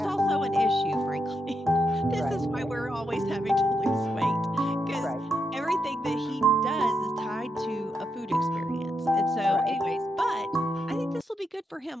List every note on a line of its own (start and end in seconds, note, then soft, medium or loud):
0.00 1.62 G2 medium
0.00 1.26 D3 soft
0.00 0.20 B5 medium
0.18 1.62 G3 soft
0.18 0.55 G5 medium
0.56 0.94 G5 medium
0.93 1.64 B3 soft
0.93 1.68 A5 medium
1.66 3.80 E2 medium
1.66 2.35 G5 medium
2.03 3.44 B2 soft
2.39 3.81 D3 medium
3.12 3.82 G3 soft
3.12 3.50 A5 medium
3.49 3.86 G5 medium
3.86 6.01 A2 medium
3.86 4.22 A5 medium
4.22 5.63 E3 soft
4.22 4.55 B5 medium
4.57 6.00 C#4 soft
4.57 4.95 C#6 medium
4.95 5.28 A5 medium
5.31 6.02 E4 medium
5.31 5.68 C#6 medium
5.68 6.06 B5 medium
6.04 8.27 D3 medium
6.04 6.22 A5 medium
6.41 7.89 A3 soft
6.41 6.80 C6 medium
6.79 8.27 F#4 soft
6.79 7.18 B5 medium
7.18 7.55 A5 medium
7.55 8.29 A4 medium
7.55 7.94 A5 medium
7.95 8.33 A5 medium
8.31 10.50 E3 medium
8.31 9.08 B5 medium
8.68 10.13 B3 soft
9.06 10.50 E4 soft
9.06 9.43 G5 medium
9.44 9.82 G5 medium
9.80 10.51 G4 soft
9.80 10.19 A5 medium
10.19 10.52 B5 medium
10.53 11.21 E3 medium
10.53 11.21 C#6 medium
10.91 11.21 C#4 soft